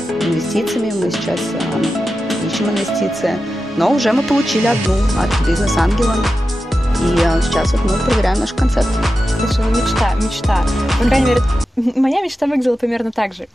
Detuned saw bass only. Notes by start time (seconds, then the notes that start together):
4.86 G#1
5.44 G#1
5.67 G#1
6.02 G#1
6.14 G#1
6.72 E1
7.30 E1
7.53 E1
7.88 E1
8.00 E1
8.58 A1
9.16 A1
9.39 A1
9.74 A1
9.86 A1
10.44 C#2
11.02 C#2
11.25 C#2